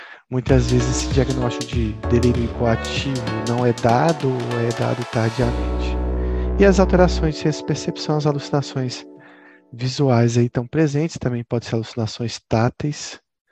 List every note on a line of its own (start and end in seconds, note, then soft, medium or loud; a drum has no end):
0.49 1.09 B1 medium
0.49 5.13 F#4 medium
0.49 kick medium
0.49 snare soft
0.49 riser medium
0.60 5.13 B4 medium
0.65 5.14 E5 medium
0.65 closed hi-hat medium
0.80 0.99 D4 medium
0.80 0.99 F#4 medium
0.80 0.99 A4 medium
0.80 0.99 C#5 loud
0.99 closed hi-hat medium
1.11 1.40 B1 medium
1.11 kick loud
1.11 snare soft
1.30 closed hi-hat medium
1.42 1.61 D4 medium
1.42 1.61 F#4 medium
1.42 1.61 A4 medium
1.42 1.61 C#5 medium
1.61 5.14 A5 medium
1.61 closed hi-hat medium
1.73 kick medium
1.73 snare medium
2.03 2.51 E2 medium
2.03 3.25 D4 medium
2.03 3.25 F#4 medium
2.03 3.25 A4 medium
2.03 3.25 C#5 medium
2.23 closed hi-hat medium
2.35 kick medium
2.35 snare medium
2.54 3.44 D2 loud
2.66 2.91 F#4 medium
2.85 closed hi-hat medium
2.96 kick loud
2.96 snare medium
3.15 closed hi-hat medium
3.27 3.46 D4 loud
3.27 3.46 F#4 medium
3.27 3.40 F#4 medium
3.27 3.46 A4 medium
3.27 3.46 C#5 loud
3.27 snare medium
3.47 3.54 F#4 medium
3.47 closed hi-hat medium
3.58 kick loud
3.58 snare medium
3.77 4.18 E2 loud
3.77 closed hi-hat medium
3.89 4.08 D4 medium
3.89 4.08 F#4 medium
3.89 4.08 A4 medium
3.89 4.08 C#5 medium
3.89 snare medium
4.09 closed hi-hat medium
4.20 4.80 B1 medium
4.20 kick medium
4.20 snare medium
4.40 snare medium
4.51 5.12 D4 medium
4.51 5.12 F#4 medium
4.51 5.12 A4 medium
4.51 4.64 A4 loud
4.51 5.12 C#5 medium
4.51 snare medium
4.70 4.78 A4 medium
4.70 closed hi-hat medium
4.77 snare medium
4.82 5.12 B1 medium
4.82 4.95 E4 medium
4.82 kick loud
4.82 snare loud
5.02 5.09 E4 medium
5.02 snare medium
5.13 7.26 B1 medium
5.13 9.15 D4 medium
5.13 9.15 F#4 medium
5.13 8.68 F#4 medium
5.13 9.15 A4 medium
5.13 9.15 C#5 medium
5.13 kick loud
5.13 crash medium
5.25 8.68 B4 medium
5.66 8.68 E5 medium
5.72 8.67 A5 medium